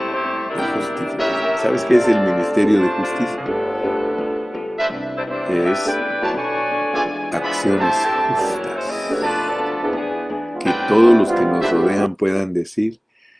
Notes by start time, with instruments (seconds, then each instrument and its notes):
Already playing: upright bass E1, hollow-body jazz guitar A2 G3 C4 E4, saxophone section A3 E4 G4 C5
0.13 saxophone section A3 E4 G4 C5
0.22 hollow-body jazz guitar A2 G3 C4 E4
0.46 saxophone section G3 D4 E4 A#4, muted upright bass stroke
0.58 upright bass E1, upright piano D3 G3 C4 E4, hollow-body jazz guitar E3 A#3 D4 G4, trumpet section E4 A#4 D5 G5
0.95 hollow-body jazz guitar E3 A#3 D4 G4
1.18 upright piano G3 A#3 C#4 E4, trumpet section G4 A#4 C#5 E5, saxophone section B4
1.26 upright bass A1, saxophone section A#4
1.31 hollow-body jazz guitar A2 G3 A#3 C#4, saxophone section G4
1.43 saxophone section A#4
1.57 saxophone section G3 C#4 E4 A4
1.68 hollow-body jazz guitar A2 G3 A#3 C#4, saxophone section A#3 E4 G4 C#5
1.78 upright bass E2
1.90 upright bass A2, saxophone section C4 F4 A4 D5
2.02 upright bass D2, hollow-body jazz guitar D3 A3 C4 F4, upright piano G3 C4 F4 A4, trumpet section F4 C5 D5 A5
2.40 hollow-body jazz guitar D3 A3 C4 F4
2.63 upright piano G3 C4 F4 A4
2.73 upright bass A1, hollow-body jazz guitar D3 A3 C4 F4, saxophone section A3 D4
2.77 saxophone section F4 C5
3.00 saxophone section A3 D4 F4 C5
3.10 hollow-body jazz guitar D3 A3 C4 F4
3.34 upright bass F#1, saxophone section F3 B3 D4 A4
3.46 upright bass G1, hollow-body jazz guitar G3 B3 F4 A4, upright piano A3 D4 G4 B4
3.82 hollow-body jazz guitar G3 B3 F4 A4, upright piano A3 D4 G4 B4
4.18 upright bass D2, hollow-body jazz guitar G3 B3 F4 A4
4.54 upright bass C#2, hollow-body jazz guitar G3 B3 F4 A4
4.78 trumpet section D4 B4 C5 E5
4.90 upright bass C2, hollow-body jazz guitar C3 E3 B3 D4
5.17 saxophone section G3 D4 E4 C5
5.27 hollow-body jazz guitar C3 E3 B3 D4, saxophone section G3 D4 E4 C5
5.52 saxophone section B3 E4 G4 D5
5.62 upright bass G1, hollow-body jazz guitar C3 E3 B3 D4, saxophone section D4 G4 B4 E5
5.85 upright piano A3 D4 G4 B4, saxophone section E4 B4 D5 G5
5.98 hollow-body jazz guitar C3 E3 B3 D4
6.10 upright bass D2
6.21 upright bass F#2, upright piano F#3 B3 E4 B4, trumpet section D4 B4 C#5 A5
6.33 upright bass B1, hollow-body jazz guitar B3 D4 A4 C#5, saxophone section F#4 C#5 D5 G#5
6.71 hollow-body jazz guitar B3 D4 A4 C#5
6.81 upright bass D2
6.93 upright bass F2, upright piano B3 D4 F4 G#4, trumpet section F4 D5 E5 G#5
7.05 upright bass E2, hollow-body jazz guitar E3 G#3 D4 F4
7.32 saxophone section F3 B3 D4 G#4
7.43 hollow-body jazz guitar E3 G#3 D4 F4, trumpet section F4 D5 E5 B5
7.65 saxophone section G#3 D4 F4 B4, upright piano A3 D4 G4 C5
7.78 upright bass A1, hollow-body jazz guitar A2 G3 C4 E4, saxophone section A3 E4 G4 C5, trumpet section G4 C5 E5 A5
8.03 saxophone section C4 G4 A4 E5
8.14 hollow-body jazz guitar A2 G3 C4 E4
8.37 upright piano G#3 C#4 F#4 A#4, saxophone section B3 E4 G4 D5
8.50 upright bass F#1, hollow-body jazz guitar F#2 E3 A#3 C#4, saxophone section A#3 E4 F#4 C#5
8.76 saxophone section G#3 C#4 E4 C5
8.84 hollow-body jazz guitar F#2 E3 A#3 C#4
8.89 saxophone section C4 E4 G#4 D#5
9.09 upright piano A3 D4 G4 B4, saxophone section A#3 E4 F#4 C#5
9.22 upright bass B1, hollow-body jazz guitar B2 F3 A3 D4, saxophone section A3 D4 F4 B4, trumpet section F4 B4 D5 A5
9.47 saxophone section F3 B3 D4 A4
9.58 hollow-body jazz guitar B2 F3 A3 D4
9.80 saxophone section F3 B3 D4 A4, upright piano B3 D4 E4 G#4, muted upright bass stroke
9.93 upright bass E2, hollow-body jazz guitar E3 B3 D4 G#4, saxophone section E3 B3 D4 G#4
10.30 upright bass E2, hollow-body jazz guitar E3 B3 D4 G#4
10.53 trombone section G#3 B3 D4 F4
10.64 upright bass A1, hollow-body jazz guitar A2 G3 C4 D4, trombone section G3 B3 C4 D4, trumpet section C4 D4 B4 G5
11.00 hollow-body jazz guitar A2 G3 C4 D4, trombone section G3 B3 C4 E4
11.24 trombone section G3 B3 C4 F4, muted upright bass stroke
11.36 upright bass E1, hollow-body jazz guitar A2 G3 C4 D4
11.60 trombone section E3 B3 C4 G4, upright piano A3 D4 G4 B4, trumpet section D4 B4 C5 E5
11.72 hollow-body jazz guitar A2 G3 C4 D4
11.97 upright piano E3 A3 D4 F#4, trombone section E3 B3 C4 G4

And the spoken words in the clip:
De justificación. ¿Sabes qué es el ministerio de justicia? Es acciones justas. Que todos los que nos rodean puedan decir,